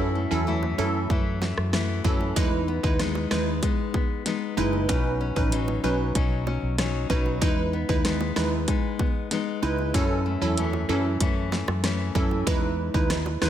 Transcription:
Already playing: fretless electric bass F#2, nylon-string guitar F#2 E4
0.15 nylon-string guitar A3
0.31 fretless electric bass E2, synth pluck F#3 C#4 E4 A4
0.47 nylon-string guitar E3 A3 E4
0.63 high bongo
0.78 fretless electric bass F#2, nylon-string guitar E3, synth pluck F#3 C#4 E4 A4, high bongo, low bongo
1.10 fretless electric bass F#2, nylon-string guitar E3 A3 E4, kick, high bongo
1.42 nylon-string guitar A3, snare, high bongo
1.57 fretless electric bass F#2, cross-stick
1.73 nylon-string guitar E3 A3 E4, cross-stick, snare
2.04 fretless electric bass F#2, nylon-string guitar E3, synth pluck F#3 C#4 E4 A4, kick, low bongo
2.21 high bongo
2.36 fretless electric bass E2, synth pluck G#3 D#4 E4 B4, nylon-string guitar D#4, kick, closed hi-hat, high bongo
2.68 nylon-string guitar B3
2.83 fretless electric bass D#2, synth pluck G#3 D#4 E4 B4, kick
2.99 nylon-string guitar G#3 B3 D#4, cross-stick, snare, closed hi-hat
3.15 high bongo
3.31 fretless electric bass D#2, synth pluck G#3 D#4 E4 B4, nylon-string guitar G#3, cross-stick, snare, high bongo, low bongo
3.63 nylon-string guitar G#3 B3 D#4, kick, closed hi-hat, high bongo
3.94 nylon-string guitar B3, kick, high bongo
4.26 nylon-string guitar G#3 B3 D#4, snare, closed hi-hat
4.57 fretless electric bass F#1, synth pluck G#3 D#4 E4 B4, nylon-string guitar G#3, low bongo
4.73 high bongo
4.89 nylon-string guitar B2 D#4, synth pluck F#3 C#4 D#4 B4, kick, closed hi-hat, high bongo
5.21 nylon-string guitar C#4
5.36 fretless electric bass A1, synth pluck F#3 C#4 D#4 B4, kick
5.52 nylon-string guitar F#3 C#4 D#4, closed hi-hat
5.68 high bongo
5.83 fretless electric bass B1, synth pluck F#3 C#4 D#4 B4, nylon-string guitar F#3, high bongo, low bongo
6.15 fretless electric bass B1, nylon-string guitar F#3 C#4 D#4, kick, closed hi-hat, high bongo
6.47 nylon-string guitar C#4, high bongo
6.63 fretless electric bass B1
6.78 nylon-string guitar F#3 C#4 D#4, cross-stick, snare, closed hi-hat
7.10 fretless electric bass B1, synth pluck F#3 C#4 D#4 B4, nylon-string guitar F#3, kick, low bongo
7.26 high bongo
7.41 fretless electric bass E2, synth pluck G#3 D#4 E4 B4, nylon-string guitar D#4, kick, closed hi-hat, high bongo
7.73 nylon-string guitar B3
7.89 fretless electric bass D#2, synth pluck G#3 D#4 E4 B4, kick
8.05 nylon-string guitar G#3 B3 D#4, cross-stick, snare, closed hi-hat
8.21 high bongo
8.36 fretless electric bass D#2, synth pluck G#3 D#4 E4 B4, nylon-string guitar G#3, cross-stick, snare, high bongo, low bongo
8.68 nylon-string guitar G#3 B3 D#4, kick, closed hi-hat, high bongo
8.99 nylon-string guitar B3, kick, high bongo
9.31 nylon-string guitar G#3 B3 D#4, snare, closed hi-hat
9.62 fretless electric bass C#2, synth pluck G#3 D#4 E4 B4, nylon-string guitar G#3, low bongo
9.78 high bongo
9.94 nylon-string guitar F#2 C#4, fretless electric bass F#2, synth pluck F#3 C#4 E4 A4, kick, closed hi-hat, high bongo
10.26 nylon-string guitar A3
10.41 fretless electric bass E2, synth pluck F#3 C#4 E4 A4
10.57 nylon-string guitar E3 A3 C#4, closed hi-hat
10.73 high bongo
10.89 fretless electric bass F#2, nylon-string guitar E3, synth pluck F#3 C#4 E4 A4, high bongo, low bongo
11.20 fretless electric bass F#2, nylon-string guitar E3 A3 C#4, kick, closed hi-hat, high bongo
11.52 nylon-string guitar A3, snare, high bongo
11.68 fretless electric bass F#2, cross-stick, high bongo
11.84 nylon-string guitar E3 A3 C#4, cross-stick, snare, closed hi-hat
12.15 fretless electric bass F#2, nylon-string guitar E3, synth pluck F#3 C#4 E4 A4, kick, low bongo
12.31 high bongo
12.47 fretless electric bass E2, synth pluck G#3 D#4 E4 B4, kick, closed hi-hat, high bongo
12.94 fretless electric bass D#2, synth pluck G#3 D#4 E4 B4, kick
13.10 cross-stick, snare, closed hi-hat
13.26 high bongo
13.41 fretless electric bass D#2, synth pluck G#3 D#4 E4 B4, cross-stick, snare, high bongo, low bongo

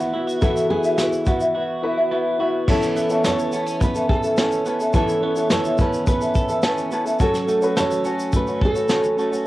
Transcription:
Already playing: clean electric guitar E3 B3 E4 F#4, upright piano B3 E4 F#4 E5, ukulele E4 F#4 B4 E5, nylon-string guitar F#4
0.00 shaker
0.13 upright piano B3 E4 F#4 E5, clean electric guitar E4, ukulele E4 F#4 B4 E5
0.27 clean electric guitar F#4, shaker
0.41 clean electric guitar E3, upright piano B3 E4 F#4 E5, ukulele E4 F#4 B4 E5, nylon-string guitar A4, kick, shaker
0.57 shaker
0.70 clean electric guitar B3, ukulele E4 F#4 B4 E5, nylon-string guitar G#4
0.84 ukulele E4 F#4 E5, shaker
0.98 clean electric guitar E4, ukulele E4 F#4 B4 E5, snare, shaker
1.13 shaker
1.26 clean electric guitar B3, ukulele E4 F#4 B4 E5, nylon-string guitar F#4, kick, shaker
1.40 ukulele E4 F#4 E5, shaker
1.55 ukulele E4 F#4 B4 E5, clean electric guitar F#4
1.82 upright piano B3 E4 F#4 B4, clean electric guitar E4, ukulele E4 F#4 B4
1.86 ukulele E5
1.97 ukulele E4 F#4 E5
2.11 clean electric guitar B3, ukulele E4 F#4 B4 E5
2.38 upright piano B3 E4 F#4 E5, ukulele E4 F#4 B4 E5, clean electric guitar F#4
2.67 clean electric guitar E3, upright piano B3 C#4 E4 A4 C#5, ukulele C#4 E4 A4 B4, nylon-string guitar A4, kick, crash
2.82 snare, shaker
2.95 upright piano B3 C#4 E4 A4 E5, clean electric guitar B3, shaker
3.09 upright piano B3 C#4 E4 A4 C#5, ukulele C#4 E4 A4, shaker
3.24 ukulele C#4 E4 A4 B4, clean electric guitar A4, nylon-string guitar C#5, snare, shaker
3.39 shaker
3.52 clean electric guitar B3, ukulele C#4 E4 A4 B4, shaker
3.67 clean electric guitar C#4, shaker
3.81 clean electric guitar B3, nylon-string guitar B4, kick, shaker
3.95 ukulele C#4 E4 A4, shaker
4.09 clean electric guitar A4, nylon-string guitar A4, kick
4.23 ukulele C#4 E4 A4, shaker
4.37 clean electric guitar C#4, ukulele C#4 E4 A4 B4, snare, shaker
4.52 shaker
4.66 clean electric guitar B3, ukulele C#4 E4 A4 B4, shaker
4.80 ukulele C#4 E4 A4, shaker
4.93 clean electric guitar E3, upright piano B3 C#4 E4 A4 C#5, ukulele C#4 E4 A4 B4, nylon-string guitar A4, kick, shaker
5.09 shaker
5.21 upright piano B3 C#4 E4 A4 C#5, clean electric guitar B3
5.35 upright piano B3 C#4 E4 A4 C#5, ukulele C#4 E4 A4, shaker
5.50 ukulele C#4 E4 A4 B4, clean electric guitar A4, nylon-string guitar C#5, snare, shaker
5.65 ukulele C#4 E4 A4, shaker
5.78 clean electric guitar C#4, ukulele C#4 E4 A4 B4, nylon-string guitar B4, kick, shaker
5.93 shaker
6.07 clean electric guitar B3, nylon-string guitar B4, kick, shaker
6.21 ukulele C#4 E4 A4, shaker
6.35 clean electric guitar A4, kick, shaker
6.49 ukulele C#4 E4 A4, shaker
6.62 ukulele C#4 E4 A4 B4, clean electric guitar C#4, snare, shaker
6.77 shaker
6.91 clean electric guitar B3, ukulele C#4 E4 A4 B4, shaker
7.05 ukulele C#4 E4 A4, shaker
7.19 clean electric guitar F#3, upright piano C#4 F#4 A4, ukulele C#4 F#4 A4 C#5, kick, shaker
7.23 nylon-string guitar A4
7.34 snare, shaker
7.47 clean electric guitar A3, upright piano C#4 F#4 A4, shaker
7.62 upright piano C#4 F#4 B4, ukulele C#4 F#4 C#5, shaker
7.77 ukulele C#4 F#4 A4 C#5, clean electric guitar A4, nylon-string guitar C#5, snare, shaker
7.91 shaker
8.05 clean electric guitar C#4, ukulele C#4 F#4 A4 C#5, shaker
8.19 shaker
8.33 clean electric guitar A3, nylon-string guitar B4, kick, shaker
8.47 ukulele C#4 F#4 C#5, shaker
8.62 clean electric guitar A4, nylon-string guitar A4, kick
8.75 ukulele C#4 F#4 C#5, shaker
8.89 ukulele C#4 F#4 A4 C#5, clean electric guitar C#4, snare, shaker
9.04 shaker
9.17 clean electric guitar A3, ukulele C#4 F#4 A4 C#5, shaker
9.32 ukulele C#4 F#4 C#5, shaker

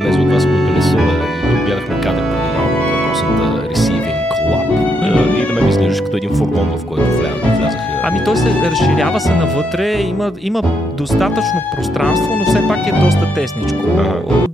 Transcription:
Already playing: bandoneon A4 D5
0.04 double bass F#1, grand piano F#2 D3 F#3 A3 C#4 F#4, string section C#4 F#4
0.28 bandoneon A4 C#5 F#5
0.73 double bass F#1, grand piano F#2 D3 F#3 A3 C#4 F#4, string section C#4 D4 F#4
0.96 grand piano E2 D3 E3 G#3 B3 E4, double bass E2, string section D4 E4 G#4, bandoneon B4 D5 G#5
1.07 bandoneon A5
1.20 bandoneon B4 D5 F#5
1.42 double bass B1, grand piano B1 B2 D3 G#3 B3 E4, string section D4 E4 G#4
1.55 bandoneon G#5
1.65 bandoneon F#5
1.87 double bass A1, grand piano A1 A2 C#3 A3 B3, string section B3 C#4 A4, bandoneon B4 C#5 E5
1.91 grand piano E4
2.34 violin A5
2.56 double bass E1, grand piano E1 E2 C#3 A3 B3 E4, string section B3 C#4 A4, violin B5
2.81 violin C#6
3.04 violin B5
3.27 double bass A1, grand piano A1 A2 C#3 A3 B3 E4, string section B3 C#4 A4, violin A4
3.53 violin B4
3.74 grand piano A1 A2 C#3 E3 A3 E4, double bass A1, string section A3 C#4 E4, violin C#5
4.03 violin E5
4.44 double bass E1, grand piano E1 E2 C#3 E3 A3 E4, string section A3 C#4 E4
4.68 double bass A1, grand piano A1 A2 D3 F#3 A3 F#4, string section A3 D4 F#4
4.72 violin F#5
5.13 double bass A1, grand piano A1 A2 D3 F#3 A3 F#4, string section A3 D4 F#4
5.17 violin D5
5.40 violin C#5
5.60 double bass G1, grand piano G1 G2 D3 G3 B3 G4, string section B3 D4 G4
5.64 violin B4
6.29 grand piano D2 D3 G3 B3 G4, double bass D2, string section B3 D4 G4
6.50 grand piano E2 E3 G#3 B3 G#4, double bass E2, string section B3 E4 G#4
6.97 grand piano B1 B2 E3 G#3 B3 G#4, double bass B1, string section B3 E4 G#4, violin C#5
7.20 violin D5
7.42 grand piano A1 A2 E3 A3 C#4 A4, double bass A1, string section C#4 E4 A4, violin E5
7.67 violin G#5
8.11 double bass E1, grand piano E1 E2 E3 A3 C#4 A4, string section C#4 E4 A4
8.33 grand piano B1 B2 D#3 A3 B3 F#4, double bass B1, string section B3 D#4 A4, violin A5
8.79 grand piano F#1 F#2 D#3 A3 B3 F#4, double bass F#1, string section B3 D#4 A4, violin G#5
9.03 violin F#5
9.25 double bass E2, grand piano E2 E3 G#3 B3 G#4, string section B3 E4 G#4, violin E5
9.93 grand piano B1 B2 E3 G#3 B3 G#4, double bass B1, string section B3 E4 G#4
10.62 double bass E2, grand piano E2 E3 G#3 B3 G#4, string section B3 E4 G#4
11.09 grand piano A1 A2 E3 A3 C#4 A4, double bass A1, string section C#4 E4 A4
11.32 violin G#5
11.78 grand piano E1 E2 E3 A3 C#4 A4, double bass E1, string section C#4 E4 A4
12.00 grand piano A1 A2 F#3 A3 D4 A4, double bass A1, string section D4 F#4 A4, violin A5
12.26 violin A5
12.46 grand piano A1 A2 F#3 A3 D4 A4, double bass A1, string section D4 F#4 A4
12.70 double bass F1, violin F#5
12.75 grand piano E2
12.80 grand piano F2
12.86 grand piano F#2
12.92 grand piano G1 G2 D3 G3 B3 G4, double bass G1, string section B3 D4 G4
12.96 violin G5
13.17 violin D5
13.61 grand piano D2 D3 G3 B3 G4, double bass D2, string section B3 D4 G4
13.83 grand piano E2 E3 G#3 B3 G#4, double bass E2, string section B3 E4 G#4
14.29 grand piano B1 B2 E3 G#3 B3 G#4, double bass B1, string section B3 E4 G#4, violin A4

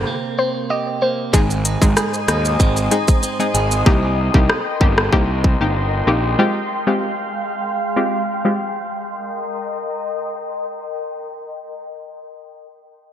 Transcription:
Already playing: clean electric guitar C3 C4 G4
0.07 clean electric guitar A#3
0.38 clean electric guitar C4, synth pluck C5
0.70 clean electric guitar G4, synth pluck D#5
1.02 clean electric guitar A#3, synth pluck C5
1.33 picked electric bass G#1, clean electric guitar G#2 G#4, synth pluck G#3 C4 D#4 G#4, ambient pad C5 D#5 G#5 D#6, kick, shaker
1.50 shaker
1.65 clean electric guitar D#4, closed hi-hat, shaker
1.81 picked electric bass G#1, synth pluck G#3 C4 D#4 G#4, kick, shaker
1.96 clean electric guitar G#4, cross-stick, shaker
2.14 shaker
2.28 picked electric bass D#2, clean electric guitar D#4, cross-stick, closed hi-hat, shaker
2.45 shaker
2.60 picked electric bass G#1, clean electric guitar C4, kick, shaker
2.77 shaker
2.91 synth pluck G#3 C4 D#4 G#4, clean electric guitar D#4, closed hi-hat, shaker
3.08 kick, shaker
3.23 clean electric guitar C4, shaker
3.39 synth pluck G#3 C4 D#4 G#4, shaker
3.54 picked electric bass G#1, clean electric guitar G#4, closed hi-hat, shaker
3.71 shaker
3.86 picked electric bass C2, synth pluck A#3 C4 D#4 G4, ambient pad A#4 G5 C6, kick
4.34 picked electric bass C2, synth pluck A#3 C4 D#4 G4, kick
4.50 cross-stick
4.81 picked electric bass G1, synth pluck A#3 C4 D#4 G4, kick
4.98 cross-stick
5.12 picked electric bass C2, synth pluck A#3 C4 D#4 G4, kick
5.44 kick
5.61 picked electric bass G1, synth pluck A#3 C4 D#4 G4
6.07 picked electric bass A#1, synth pluck A#3 C4 D#4 G4
6.39 synth pluck G#3 C4 F4 G4, ambient pad G#3 F5
6.87 synth pluck G#3 C4 F4 G4
7.96 synth pluck G#3 C4 F4 G4
8.45 synth pluck G#3 C4 F4 G4
8.91 ambient pad A#4 D#5

